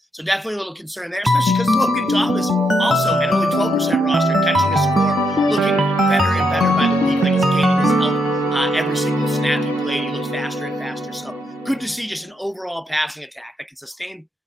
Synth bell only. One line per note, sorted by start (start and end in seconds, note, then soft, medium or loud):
1.26 1.65 B5 loud
1.68 2.66 D6 medium
2.70 2.90 F#6 medium
2.91 3.29 E6 loud
3.32 3.70 D6 medium
4.14 4.33 E6 medium
4.35 4.54 E6 medium
4.55 4.94 B5 medium
4.96 5.95 D6 medium
5.99 6.18 E6 medium
6.19 6.58 D#6 loud
6.61 6.99 C#6 medium
7.43 7.62 D#6 medium
7.63 7.83 C#6 medium
7.84 9.03 D6 medium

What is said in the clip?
So definitely a little concern there, especially because Logan Thomas also at only 12% roster, catching a score, looking better and better by the week. Like he's gaining his health uh, every single snap he played. He looks faster and faster. So good to see just an overall passing attack that can sustain